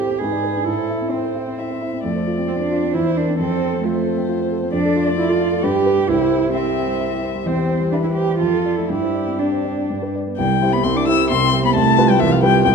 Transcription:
Already playing: A2 C4 E4 G4 A4 C5
0.10 C4
0.19 G#2 G#4 B4
0.32 D5
0.43 B4
0.55 D4
0.65 A2 E4 A4
0.78 C5
0.90 E4
1.01 C4
1.11 C4 E4 C5
1.24 C5
1.35 E4
1.47 C4
1.58 E4 E5
1.71 C5
1.81 E4
1.93 C4
2.03 F2 A3 D5
2.15 C5
2.27 F4
2.38 C4
2.48 C4 F4
2.60 D4 C5
2.71 F4
2.83 C4
2.94 E2 E4 C5
3.06 C5
3.17 D4 A#4
3.28 C4
3.39 F2 C4 A4
3.51 C5
3.63 A4
3.73 C4
3.83 A3 F4 C5
3.95 C5
4.06 A4
4.17 C4
4.29 F4
4.40 C5
4.52 A4
4.62 C4
4.73 F2 D4 D5
4.85 A4
4.96 F4
5.07 A3
5.17 E4 F4
5.29 F4 A4
5.40 F4
5.52 A3
5.63 G2 G4 B4
5.74 G4
5.86 B4
5.98 G3
6.08 C2 E4 C5
6.20 G4
6.31 C5
6.43 G3
6.54 C4 E4 E5
6.66 G4
6.77 C5
6.87 G3
7.00 E4
7.11 G4
7.22 C5
7.35 G3
7.45 E2 C4 C5
7.57 G4
7.69 C5
7.81 G3
7.92 D4 E4 B4
8.04 E4 G4
8.15 G4 C5
8.29 G3
8.39 F2 F4 A4
8.53 A4
8.65 D5
8.77 A3 E4
8.89 G2 E4 G4
9.02 C5
9.14 D5
9.27 C4
9.39 D4
9.52 C5
9.65 D5
9.78 C4
9.90 G2
10.02 B4
10.15 D5
10.27 B3
10.37 C2 C3 G3 G5
10.62 G3 E4 C5
10.72 B3 B5
10.83 C2 C3 C4 C6
10.96 D4 D6
11.06 G3 E4 C5 E6
11.30 C2 C3 C4 C6
11.53 G3 E4 C5
11.64 B3 B5
11.75 C2 C3 A3 A5
11.97 G3 F4 B4
12.09 G3 G5
12.19 C2 C3 E3 E5
12.31 F3 F5
12.42 G3 F4 B4 G5
12.65 C2 C3 G3 G5

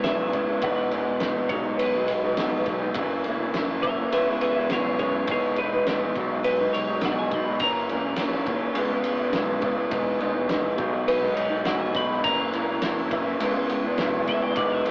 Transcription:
0.04 B1 C#3 G#3 B3 E4 E5, snare, ride
0.33 C#2 C#3 G#3 B3 E4, kick, ride
0.47 G#3 B3 E4
0.62 E1 E3 G#3 B3 D#4 F#5, kick, ride
0.91 E1 E3 G#3 B3 D#4, ride
1.06 G#3 B3 D#4
1.20 E1 E3 G#3 B3 D#4, snare, ride
1.35 G#3 B3 D#4
1.49 B1 B2 F#3 G#3 C#5, kick, ride
1.54 D#4
1.64 F#3 G#3 D#4
1.78 B1 B4, ride
1.94 F#3 G#3 D#4
2.08 B1, ride
2.23 F#3 G#3 D#4
2.37 B1 B2 F#3 G#3 D#4, snare, ride
2.66 B1 B2 F#3 G#3, kick, ride
2.70 D#4
2.82 F#3 G#3 D#4
2.94 F#1 F#2 C#3 E3 A#3, kick, ride
2.99 E4
3.24 E1 C#3 E3 A#3, ride
3.29 E4
3.40 E3 A#3 E4
3.54 F#1 F#2 C#3 E3 A#3 E4, snare, ride
3.71 E3 A#3 E4
3.82 C#3 E3 A#3 C#5 E5, kick, ride
3.86 E4
3.98 E3 A#3 E4
4.12 C#2 C#3 G#3 B3 E4 B4 E5, ride
4.27 G#3 B3 E4
4.41 C#2 B4 E5, ride
4.56 G#3 B3 E4
4.70 B1 C#3 G#3 B3 E4 G#4 C#5, snare, ride
4.99 F#2 C#3 G#3 B3 E4 G#4 C#5, kick, ride
5.15 G#3 B3 E4
5.27 E1 E3 G#3 B3 D#4 G#4, kick, ride
5.32 C#5
5.56 E1 E3 G#3 B3 D#4 B4, ride
5.72 G#3 B3 D#4
5.86 E1 E3 G#3 B3 D#4, snare, ride
6.01 G#3 B3 D#4
6.16 B1 B2 F#3 G#3 D#4, kick, ride
6.31 F#3 G#3 D#4
6.44 B1 B4, ride
6.60 F#3 G#3 D#4
6.73 B1 C#5, ride
6.88 F#3 G#3 D#4
7.01 B1 B2 F#3 G#3 D#4 F#5, snare, ride
7.19 G#5
7.31 B1 B2 F#3 G#3 D#4 B5, kick, ride
7.47 F#3 G#3 D#4
7.60 F#1 F#2 C#3 E3 A#3 C#4 A#5, kick, ride
7.89 E1 C#3 E3 A#3 C#4, ride
8.04 E3 A#3 C#4
8.16 D#2 F#2 C#3 E3 A#3 C#4, snare, ride
8.32 E3 A#3 C#4
8.46 C#3 E3 A#3 C#4, kick, ride
8.61 E3 A#3 C#4
8.74 C#2 C#3 G#3 B3 E4, ride
8.90 G#3 B3 E4
9.04 C#2, ride
9.19 G#3 B3 E4
9.32 B1 C#3 G#3 B3 E4, snare, ride
9.61 C#2 C#3 G#3 B3 E4, kick, ride
9.74 G#3 B3 E4
9.89 E1 E3 G#3 B3 D#4, kick, ride
10.19 E1 E3 G#3 B3 D#4, ride
10.33 G#3 B3 D#4
10.48 E1 E3 G#3 B3 D#4, snare, ride
10.62 G#3 B3 D#4
10.76 B1 B2 F#3 G#3 D#4, kick, ride
10.91 F#3 G#3 D#4
11.08 B1 B4, ride
11.21 F#3 G#3 D#4
11.35 B1 C#5, ride
11.50 F#3 G#3 D#4
11.64 B1 B2 F#3 G#3 D#4 F#5, snare, ride
11.80 G#5
11.93 B1 B2 F#3 G#3 D#4 B5, kick, ride
12.08 F#3 G#3 D#4
12.23 F#1 F#2 C#3 E3 A#3 E4 A#5, kick, ride
12.51 E1 C#3 E3 A#3 E4, ride
12.68 E3 A#3 E4
12.81 F#1 F#2 C#3 E3 A#3 E4, snare, ride
12.95 E3 A#3 E4
13.10 C#3 E3 A#3 E4, kick, ride
13.24 E3 A#3 E4
13.39 C#2 C#3 G#3 B3 E4, ride
13.54 G#3 B3 E4
13.70 C#2, ride
13.84 G#3 B3 E4
13.98 B1 C#3 G#3 B3 E4, snare, ride
14.27 C#2 C#3 G#3 B3 E4 E5, kick, ride
14.41 G#3 B3 E4 G5
14.56 E1 E3 G#3 B3 D#4 D5, kick, ride
14.72 E5
14.84 E1 E3 G#3 G5, ride

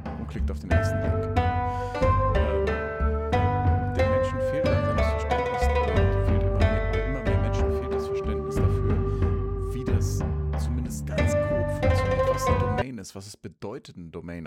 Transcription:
Already playing: D2
0.06 tombak tek, frame drum
0.22 tombak ka
0.38 D2
0.70 G1 A3 A4, tombak dum, frame drum
1.04 tombak dum, frame drum
1.20 tombak ka
1.36 B3 B4, tombak dum, frame drum
1.53 tombak ka
1.69 tombak ka
1.95 D4
2.01 G1 C4 C5, tombak dum, frame drum
2.28 A4
2.34 D2 G3 G4, tombak tek, frame drum
2.52 tombak ka
2.67 A3 A4, tombak tek, frame drum
2.84 tombak ka
3.00 D2
3.32 G1 B3 B4, tombak dum, frame drum
3.40 A4
3.47 B4
3.65 tombak dum, frame drum
3.81 B4, tombak ka
3.98 C4 C5, tombak dum, frame drum
4.16 tombak ka
4.32 tombak ka
4.63 G1 D4 D5, tombak dum, frame drum
4.96 D2 A3 A4, tombak tek, frame drum
5.13 tombak ka
5.23 C5
5.30 B3 B4, tombak tek, frame drum
5.38 B3
5.46 B3, tombak ka
5.54 B3
5.61 D2 B3
5.69 B3
5.75 B3 A4
5.83 B3
5.88 A3
5.94 G1 G3 G4, tombak dum, frame drum
6.27 tombak dum, frame drum
6.45 G4, tombak ka
6.60 A3 A4, frame drum, tombak dum
6.77 tombak ka
6.93 A3, tombak ka
7.25 G1 G3 G4, frame drum, tombak dum
7.58 D2, tombak tek, frame drum
7.76 tombak ka
7.91 tombak tek, frame drum
8.09 tombak ka
8.24 D2
8.56 G1, tombak dum, frame drum
8.73 tombak ka
8.89 tombak dum, frame drum
9.06 tombak ka
9.22 frame drum, tombak dum
9.39 tombak ka
9.55 tombak ka
9.71 tombak ka
9.87 G1, tombak dum, frame drum
10.20 D2, tombak tek, frame drum
10.53 tombak tek, frame drum
10.70 tombak ka
10.85 D2
11.02 tombak ka
11.11 D#5
11.17 G1 D4 D5, tombak dum, frame drum
11.50 G1, tombak dum
11.67 D5
11.82 G1 C4 C5, tombak dum, frame drum
11.90 C4
11.98 C4, tombak ka
12.05 C4
12.11 C4
12.17 C4, tombak ka
12.27 C4
12.34 C4
12.47 G1 B3 B4, frame drum, tombak dum
12.78 G3

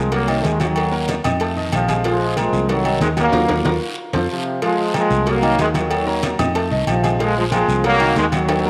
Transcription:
Already playing: C2 F3 G#3
0.12 F#3 A#3 F#4 F#5, cowbell, high conga, low agogo, long guiro
0.28 D#3 D#4 D#5, high conga, low agogo
0.44 D#2 D#3 G#3, cowbell, high conga, low timbale, short guiro
0.60 D#3 F#3 F#4 F#5, cowbell, high conga, low agogo, short guiro
0.76 cowbell, high conga, low agogo, long guiro
0.92 A#3 A#4 A#5, high conga
1.08 cowbell, high conga, low agogo, short guiro
1.24 F2 D#4 D#5 D#6, cowbell, low conga, low agogo, short guiro
1.40 A3 A4 A5, cowbell, high conga, low agogo, long guiro
1.56 D#3 D#4 D#5, high conga
1.72 A#1 C3 F3, cowbell, high conga, low agogo, short guiro
1.88 G#3 G#4 G#5, cowbell, high conga, low agogo, short guiro
2.04 F3 G#3 F4 F5, cowbell, high conga, low agogo, long guiro
2.21 high conga
2.37 F3 G#3 A#3 A#4 A#5, cowbell, high conga, low agogo, short guiro
2.53 C2, short guiro
2.69 D#3 F#3 F#4 F#5, cowbell, high conga, low agogo, long guiro
2.84 D#3 D#4 D#5, high conga, low agogo
3.01 D#2 D#3 G#3, cowbell, high conga, low timbale, short guiro
3.17 F#3 A#3 F#4 F#5, cowbell, high conga, low agogo, short guiro
3.32 D#2 F4 F#4 A#4, cowbell, high conga, high timbale, long guiro
3.48 D#2 F4 F#4 A#4, cowbell, high conga, high timbale, long guiro
3.65 D#2 F4 F#4 A#4, cowbell, high conga, high timbale, long guiro
4.13 F2 F4 A4 C5, cowbell, high conga, high timbale, long guiro
4.31 C3 F3
4.62 F3 G#3 F4 F5, cowbell, high conga, low agogo, long guiro
4.78 high conga
4.94 F3 G#3 A#3 A#4 A#5, cowbell, high conga, low agogo, short guiro
5.10 C2, short guiro
5.26 F#3 A#3 F#4 F#5, cowbell, high conga, low agogo, long guiro
5.42 D#3 D#4 D#5, high conga, low agogo
5.58 D#2 D#3 G#3, cowbell, high conga, low timbale, short guiro
5.74 D#3 F#3 F#4 F#5, cowbell, high conga, low agogo, short guiro
5.90 cowbell, high conga, low agogo, long guiro
6.07 A#3 A#4 A#5, high conga
6.23 cowbell, high conga, low agogo, short guiro
6.38 F2 D#4 D#5 D#6, cowbell, low conga, low agogo, short guiro
6.55 A3 A4 A5, cowbell, high conga, low agogo, long guiro
6.71 C2 D#3 D#4 D#5, high conga
6.87 A#1 C3 F3, cowbell, high conga, low agogo, short guiro
7.03 G#3 G#4 G#5, cowbell, high conga, low agogo, short guiro
7.19 F3 G#3 F4 F5, cowbell, high conga, low agogo, long guiro
7.36 F3 G#3, high conga
7.51 F3 G#3 A#3 A#4 A#5, cowbell, high conga, low agogo, short guiro
7.68 C2, short guiro
7.84 F#3 A#3 F#4 F#5, cowbell, high conga, low agogo, long guiro
8.00 D#3 D#4 D#5, high conga, low agogo
8.16 D#2 D#3 G#3, cowbell, high conga, low timbale, short guiro
8.32 D#3 F#3 F#4 F#5, cowbell, high conga, low agogo, short guiro
8.49 cowbell, high conga, high timbale, low agogo, long guiro
8.59 high timbale
8.65 A#3 A#4 A#5, high conga

